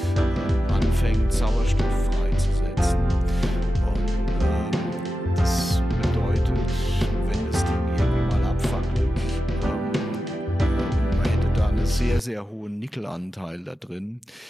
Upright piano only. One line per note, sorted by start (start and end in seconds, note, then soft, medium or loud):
0.00 0.14 G3 medium
0.00 0.14 B3 medium
0.00 0.14 D4 medium
0.00 0.15 G4 medium
0.16 1.76 G3 loud
0.16 1.77 B3 medium
0.16 1.77 D4 medium
0.16 1.77 E4 loud
1.79 2.74 G3 medium
1.79 2.74 B3 medium
1.79 2.75 D4 medium
1.79 2.75 G4 medium
2.78 4.37 F3 medium
2.78 4.38 A3 medium
2.78 4.38 C4 medium
2.78 4.38 F4 loud
4.41 5.35 F3 medium
4.41 5.36 A3 medium
4.41 5.36 C4 medium
4.41 5.36 G4 medium
5.38 6.98 F3 medium
5.38 6.98 A3 medium
5.38 6.98 C4 medium
5.38 6.99 F4 loud
7.54 7.96 F3 medium
7.54 7.96 A3 medium
7.54 7.97 C4 medium
7.54 7.97 G4 loud
7.99 9.59 G3 loud
7.99 9.59 B3 medium
7.99 9.60 D4 medium
7.99 9.60 E4 loud
9.62 10.57 G3 medium
9.62 10.57 B3 medium
9.62 10.58 D4 medium
9.62 10.58 G4 medium
10.60 12.20 G3 loud
10.60 12.20 B3 medium
10.60 12.20 D4 medium
10.60 12.20 E4 loud